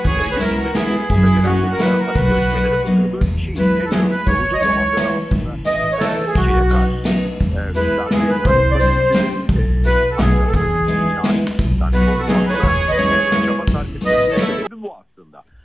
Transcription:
<<
  \new Staff \with { instrumentName = "Accordion" } { \time 3/4 \key b \major \tempo 4 = 172 cis''8. b'16 ais'8 ais'8 gis'4 | gis'4 fis'8. ais'16 b'8 ais'8 | b'2 r4 | \key e \major r4 b'8. a'16 gis'8 b'8 |
cis''8. dis''16 cis''4. r8 | r4 dis''8. cis''16 a'8. gis'16 | fis'4. r4. | r4 b'8. a'16 gis'8 b'8 |
c''8. d''16 c''4. r8 | r4 b'8. a'16 gis'8. a'16 | gis'2 r4 | r4 b'8. a'16 gis'8 b'32 cis''32 b'16 |
cis''8. dis''16 cis''4. r8 | r4 dis''8. cis''16 a'8. r16 | }
  \new Staff \with { instrumentName = "Violin" } { \time 3/4 \key b \major gis'8. gis'16 e'8 fis'8 e'4 | e'4 cis'8. fis'16 fis'8 fis'8 | fis'2 r4 | \key e \major r2. |
r2. | r2. | r2. | r2. |
r2. | r2. | r2. | r4 fis'8. fis'16 dis'8 gis'32 a'32 gis'16 |
gis'8. b'16 gis'4. r8 | r4 b'8. a'16 e'8. e'16 | }
  \new Staff \with { instrumentName = "Steel-string acoustic guitar" } { \time 3/4 \key b \major r4 <gis b cis' e'>8 r8 <gis b cis' e'>8 r8 | r4 <fis ais cis' e'>8 r8 <fis ais cis' e'>8 r8 | r4 <fis ais b dis'>8 r8 <fis ais b dis'>8 r8 | \key e \major r4 <fis gis b e'>8 r8 <fis gis b e'>8 r8 |
r4 <e gis cis' e'>8 r8 <e gis cis' e'>8 r8 | r4 <e a cis' e'>8 r8 <e a cis' e'>8 r8 | r4 <fis b cis' dis'>8 r8 <fis b cis' dis'>8 r8 | r4 <gis b e' gis'>8 r8 <gis b e' gis'>8 r8 |
r4 <g c' d' g'>8 r8 <g c' d' g'>8 r8 | r4 <a b e' fis'>8 r8 <a b dis' fis'>8 r8 | r4 <gis b dis' e'>8 r8 <gis b dis' e'>8 r8 | r4 <fis b dis' fis'>8 r8 <fis b dis' fis'>8 r8 |
r4 <gis b cis' e'>8 r8 <gis b cis' e'>8 r8 | r4 <a b cis' e'>8 r8 <a b cis' e'>8 r8 | }
  \new Staff \with { instrumentName = "Upright bass" } { \clef bass \time 3/4 \key b \major cis,2 r4 | fis,2 r4 | b,,2 r4 | \key e \major e,2 r4 |
cis,2 r4 | a,,2 r4 | b,,2 r4 | e,2 r4 |
c,2 r4 | b,,2 b,,4 | e,2 r4 | b,,2 r4 |
e,2 r4 | a,,2 r4 | }
  \new DrumStaff \with { instrumentName = "Drums" } \drummode { \time 3/4 <bd cymr>8 cymr8 cymr4 <cymr sn>4 | <bd cymr>4 cymr4 <cymr sn>4 | <bd cymr>8 cymr8 cymr4 r4 | <bd cymr>4 cymr4 <cymr sn>4 |
<bd cymr>4 cymr4 <cymr sn>4 | <bd cymr>4 cymr4 <cymr sn>4 | <bd cymr>4 cymr4 <cymr sn>4 | <bd cymr>4 cymr4 <cymr sn>4 |
<bd cymr>4 cymr4 <cymr sn>4 | <bd cymr>4 cymr4 <cymr sn>4 | <bd cymr>4 cymr4 <cymr sn>4 | <bd cymr>4 cymr4 <cymr sn>4 |
<bd cymr>4 cymr4 <cymr sn>4 | <bd cymr>4 cymr4 <cymr sn>4 | }
>>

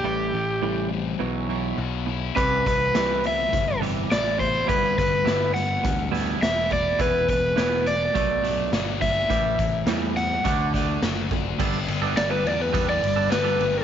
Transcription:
<<
  \new Staff \with { instrumentName = "Overdriven electric guitar" } { \time 4/4 \key g \major \tempo 4 = 104 g'4. r2 r8 | b'8 b'4 e''4 r8 d''8 c''8 | b'8 b'4 fis''4 r8 e''8 d''8 | b'8 b'4 d''2 e''8~ |
e''4. fis''2 r8 | r4 d''16 b'16 d''16 b'8 d''8. b'4 | }
  \new Staff \with { instrumentName = "Distorted electric guitar" } { \time 4/4 \key g \major a,8 e8 g8 c'8 b,8 e'8 fis'8 e'8 | c8 e8 g8 b8 e8 b8 e'8 b8 | g,8 d8 g8 b8 e8 b8 e'8 b8 | e,8 b,8 b8 e'8 b,8 d'8 fis'8 d'8 |
a,8 e8 g8 c'8 d8 d'8 fis'8 d'8 | <g, d g b d' g'>8 <g b d' g'>8 <g, d g b d' g'>16 <g b d' g'>16 <g b d' g'>16 <g b d' g'>8 <g b d' g'>8. <g, d g b d' g'>16 <g b d' g'>16 <g b d' g'>16 <g b d' g'>16 | }
  \new Staff \with { instrumentName = "Clean electric guitar" } { \clef bass \time 4/4 \key g \major <a, e g>8 <a, e>8 <a, e g>8 <a, e>8 <b, e fis>8 <b, e fis>8 <b, e>8 <b, e>8 | <c e g>8 <c e>8 <c e g>8 <c e>8 <c e>8 <c e g>8 <c e>8 <c e>8 | <g b e'>8 <g b>8 <g b e'>8 <g b>8 <g b>8 <g b e'>8 <g b>8 <g b>8 | <e b e'>8 <e b>8 <e b e'>8 <e b>8 <b, fis a>8 <b, fis a>8 <b, fis>8 <b, fis>8 |
<a, e g>8 <a, e>8 <a, e g>8 <a, e>8 <d a d'>8 <d a d'>8 <d a>8 <d a>8 | <g b d' a'>16 r8 <g b d' a'>16 r16 <g b d' a'>16 r8 <g b d' a'>16 r8 <g b d' a'>16 r16 <g b d' a'>16 r8 | }
  \new Staff \with { instrumentName = "Picked electric bass" } { \clef bass \time 4/4 \key g \major a,,8 a,,8 a,,4 b,,4 b,,4 | c,8 c,8 c,4 g,,4 a,,4 | g,,8 g,,8 g,,4 d,4 e,,4 | e,,8 e,,8 e,,4 b,,4 g,,4 |
a,,8 a,,8 e,4 d,4 fis,,4 | g,,8 g,,8 g,,8 e,8 e,8 g,,8 g,,8 g,,8 | }
  \new DrumStaff \with { instrumentName = "Drums" } \drummode { \time 4/4 r4 r4 r4 r4 | <hh bd>8 <hh bd>8 <hh sn>8 hh8 <hh bd>8 hh8 <hh sn>8 <hh bd>8 | <hh bd>8 <hh bd sn>8 <hh sn>8 hh8 <hh bd>8 <hh sn>8 <hh sn>8 <hh bd>8 | <hh bd>8 <hh bd>8 <hh sn>8 hh8 <hh bd>8 hh8 <hh sn>8 <hh bd>8 |
<hh bd>8 <hh bd>8 <hh sn>8 hh8 <hh bd>8 <hh bd sn>8 <hh sn>8 <hh bd>8 | <cymc bd>8 cymr8 <cymr sn>8 cymr8 <bd cymr>8 cymr8 <cymr sn>8 cymr8 | }
>>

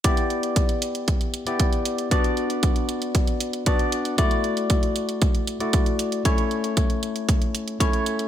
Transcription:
<<
  \new Staff \with { instrumentName = "Tine electric piano" } { \time 4/4 \key e \dorian \tempo 4 = 116 <b e' g' d''>2~ <b e' g' d''>8. <b e' g' d''>4~ <b e' g' d''>16 | <b d' fis' d''>2. <b d' fis' d''>4 | <a e' fis' d''>2~ <a e' fis' d''>8. <a e' fis' d''>4~ <a e' fis' d''>16 | <a cis' e' cis''>2. <a cis' e' cis''>4 | }
  \new DrumStaff \with { instrumentName = "Drums" } \drummode { \time 4/4 <hh bd>16 hh16 hh16 hh16 <hh bd>16 hh16 hh16 hh16 <hh bd>16 hh16 hh16 hh16 <hh bd>16 hh16 hh16 hh16 | <hh bd>16 hh16 hh16 hh16 <hh bd>16 hh16 hh16 hh16 <hh bd>16 hh16 hh16 hh16 <hh bd>16 hh16 hh16 hh16 | <hh bd>16 hh16 hh16 hh16 <hh bd>16 hh16 hh16 hh16 <hh bd>16 hh16 hh16 hh16 <hh bd>16 hh16 hh16 hh16 | <hh bd>16 hh16 hh16 hh16 <hh bd>16 hh16 hh16 hh16 <hh bd>16 hh16 hh16 hh16 <hh bd>16 hh16 hh16 hh16 | }
>>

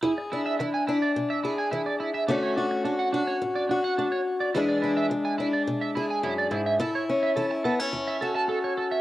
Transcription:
<<
  \new Staff \with { instrumentName = "Clean electric guitar" } { \time 4/4 \key e \mixolydian \tempo 4 = 106 e'16 r16 e'16 e''16 e'16 gis''16 e'16 d''16 r16 e''16 e'16 gis''16 e'16 d''16 e'16 e''16 | d'16 cis''16 d'16 r16 d'16 fis''16 d'16 cis''16 r16 d''16 d'16 fis''16 d'16 cis''16 r16 d''16 | e'16 d''16 e'16 e''16 r16 gis''16 e'16 d''16 r16 e''16 e'16 gis''16 e'16 d''16 e'16 e''16 | a'16 cis''16 r16 e''16 a'16 r16 a'16 cis''16 r16 e''16 a'16 a''16 a'16 cis''16 a'16 e''16 | }
  \new Staff \with { instrumentName = "Steel-string acoustic guitar" } { \time 4/4 \key e \mixolydian << { gis'8 d'4 d'4 gis'4. | <a cis' fis'>8 fis'8 fis'8 fis'4 fis'4. | <e gis d' gis'>8 d'4 d'4 gis'4. | e'8 cis'8 e'8 b16 cis'8. fis'4. | } \\ { e,4 e4 b,4 e4 | d4 r4 a,4 a4 | e,4 e4 b,4 fis,8 gis,8 | a,4 e4 e,4 r4 | } >> }
>>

